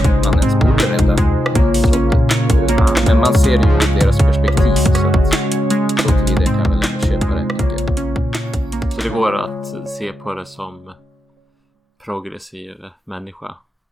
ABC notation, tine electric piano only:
X:1
M:4/4
L:1/8
Q:1/4=159
K:Abmix
V:1 name="Tine electric piano"
[C,A,Ec]4- [C,A,Ec] [C,A,EF]3 | [D,B,Fd]8 | [D,A,Fd]8 | [D,A,Gd]8 |
[C,A,Ec]4- [C,A,Ec] [C,A,EF]3 | [D,B,Fd]8 | [D,A,Fd]8 | [D,A,Gd]8 |]